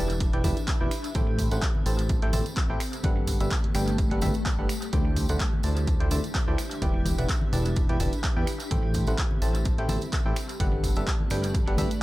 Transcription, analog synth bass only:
0.00 0.31 E1 loud
0.33 0.42 E1 medium
0.44 0.53 E1 loud
0.81 0.88 E1 loud
1.15 1.49 A1 loud
1.52 1.59 A1 medium
1.86 2.20 A1 loud
2.22 2.31 A1 medium
2.33 2.42 A1 loud
2.70 2.77 A1 loud
3.04 3.38 G1 loud
3.40 3.48 G1 medium
3.75 4.09 G1 loud
4.11 4.20 G1 loud
4.22 4.31 G1 loud
4.59 4.66 G1 loud
4.93 5.27 D2 medium
5.30 5.37 D2 medium
5.64 5.98 D2 loud
6.00 6.09 D2 medium
6.11 6.20 D2 loud
6.48 6.55 D2 loud
6.82 7.16 E1 loud
7.19 7.26 E1 loud
7.53 7.87 E1 loud
7.89 7.98 E1 medium
8.00 8.09 E1 loud
8.37 8.44 E2 loud
8.71 9.05 A1 loud
9.07 9.15 A1 medium
9.42 9.76 A1 loud
9.78 9.87 A1 medium
9.89 9.98 A1 loud
10.26 10.33 A1 medium
10.60 10.94 G1 medium
10.97 11.04 G1 loud
11.31 11.65 G1 loud
11.67 11.76 G1 medium
11.78 11.87 G1 loud

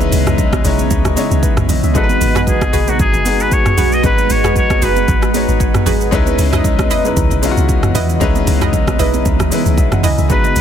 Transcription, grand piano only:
0.00 0.63 G#3 loud
0.00 0.64 C#4 loud
0.00 0.65 D#4 loud
0.00 0.66 E4 loud
0.00 1.96 F#4 medium
0.00 1.97 G#4 loud
0.00 0.51 B4 loud
0.63 1.07 G#3 medium
0.63 1.07 C#4 medium
0.63 1.08 D#4 medium
0.63 1.08 E4 medium
0.63 1.08 C#5 loud
1.16 1.80 G#3 medium
1.16 1.80 C#4 medium
1.16 1.81 D#4 medium
1.16 1.81 E4 medium
1.16 1.44 C#5 loud
1.43 1.68 B4 medium
1.70 1.83 D#5 medium
1.84 2.08 E5 medium
1.94 2.68 G#3 loud
1.94 2.68 B3 medium
1.94 2.69 D#4 medium
1.94 2.69 F#4 medium
1.94 2.03 A4 medium
2.04 2.73 B4 loud
2.87 3.18 G#3 medium
2.87 3.18 B3 medium
2.87 3.19 D#4 medium
2.87 3.19 F#4 medium
2.87 3.20 B4 medium
3.24 3.89 G#3 medium
3.24 3.89 B3 medium
3.24 3.89 D#4 medium
3.24 3.90 F#4 medium
3.24 3.90 G#4 medium
4.03 4.67 G#3 loud
4.03 4.67 B3 medium
4.03 4.68 D#4 medium
4.03 4.68 F#4 medium
4.03 4.69 B4 loud
4.81 5.24 G#3 medium
4.81 5.25 B3 medium
4.81 5.25 D#4 medium
4.81 5.26 F#4 medium
4.81 5.26 B4 medium
5.33 5.97 G#3 medium
5.33 5.98 B3 medium
5.33 5.98 D#4 medium
5.33 5.99 F#4 medium
5.33 5.99 C#5 medium
6.11 6.85 G#3 loud
6.11 6.86 C#4 loud
6.11 6.86 D#4 loud
6.11 6.87 E4 loud
6.11 6.87 B4 loud
7.04 7.35 G#3 medium
7.04 7.36 C#4 medium
7.04 7.36 D#4 medium
7.04 7.36 E4 medium
7.04 7.37 B4 medium
7.42 8.06 G#3 medium
7.42 8.06 C#4 medium
7.42 8.07 D#4 medium
7.42 8.07 E4 medium
7.42 7.51 F4 medium
7.51 8.11 F#4 loud
8.20 8.84 G#3 loud
8.20 8.85 C#4 loud
8.20 8.85 D#4 loud
8.20 8.85 E4 loud
8.20 8.86 B4 loud
8.98 9.42 G#3 medium
8.98 9.42 C#4 medium
8.98 9.42 D#4 medium
8.98 9.43 E4 medium
8.98 9.43 B4 loud
9.50 10.15 G#3 medium
9.50 10.15 C#4 medium
9.50 10.15 D#4 medium
9.50 10.16 E4 medium
9.50 10.16 B4 loud
9.78 9.92 E5 medium
9.93 10.03 F#5 medium
10.04 10.18 G#5 medium
10.19 10.43 E5 medium
10.29 10.60 G#3 loud
10.29 10.60 B3 loud
10.29 10.60 D#4 medium
10.29 10.60 F#4 medium
10.29 10.60 B4 loud

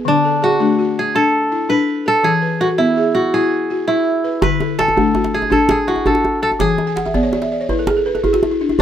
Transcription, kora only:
0.00 0.38 G#4 medium
0.08 1.76 D4 medium
0.44 1.90 F#4 medium
0.99 1.22 G#4 medium
1.16 2.07 A4 medium
1.70 2.93 B4 medium
2.08 2.30 A4 loud
2.24 3.33 G#4 loud
2.61 2.67 F#4 medium
2.78 3.87 E4 medium
3.15 4.61 F#4 medium
3.34 4.70 G#4 medium
3.88 5.44 E4 medium
4.43 5.66 B4 loud
4.79 5.40 A4 medium
5.34 5.58 G#4 medium
5.52 5.77 A4 medium
5.71 6.13 G#4 medium
5.88 7.34 F#4 medium
6.07 6.42 A4 medium
6.43 6.49 A4 medium
6.61 7.97 G#4 medium

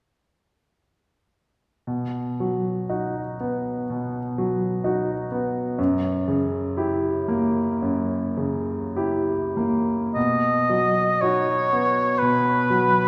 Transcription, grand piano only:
1.87 3.85 B2 soft
2.40 3.20 F#3 soft
2.89 3.35 D#4 soft
2.89 3.35 F#4 soft
3.40 4.18 B3 soft
3.90 5.75 B2 soft
4.38 5.13 F#3 soft
4.84 5.27 D#4 soft
4.84 5.27 F#4 soft
5.32 5.79 B3 soft
5.78 7.79 F#2 soft
6.28 7.09 C#3 soft
6.77 7.25 E4 soft
6.77 7.26 G4 soft
7.28 8.15 A#3 soft
7.82 10.11 F#2 soft
8.37 9.31 C#3 soft
8.96 9.53 E4 soft
8.96 9.53 G4 soft
9.57 10.16 A#3 soft
10.16 12.16 B2 soft
10.69 11.51 F#3 soft
11.22 11.67 D#4 soft
11.22 11.68 F#4 soft
11.73 12.50 B3 soft
12.22 13.08 B2 soft
12.70 13.08 F#3 soft

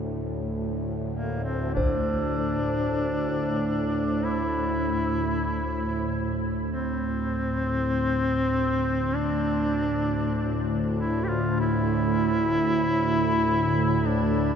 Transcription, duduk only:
1.13 1.42 A#3 medium
1.44 1.73 C4 medium
1.74 4.26 D4 medium
4.25 6.47 E4 medium
6.71 9.17 C4 loud
9.15 10.75 D4 loud
10.98 11.26 E4 medium
11.24 11.30 G4 medium
11.29 11.59 F4 medium
11.60 14.09 E4 loud
14.07 14.56 D4 medium

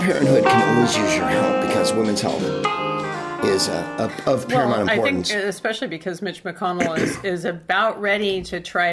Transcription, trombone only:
0.45 0.83 D#3 medium
0.81 0.92 D3 medium
0.92 1.18 C3 medium
1.17 2.27 G#2 medium
2.65 3.03 F3 medium
3.01 3.17 D#3 medium
3.15 3.38 D3 medium
3.38 4.11 A#2 medium
4.10 4.23 D#3 medium
4.22 4.58 D3 medium
4.59 6.36 D3 medium

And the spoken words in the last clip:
Parenthood can always use your help because women's health is uh, of, of paramount well, I importance. think especially because Mitch McConnell is, is about ready to try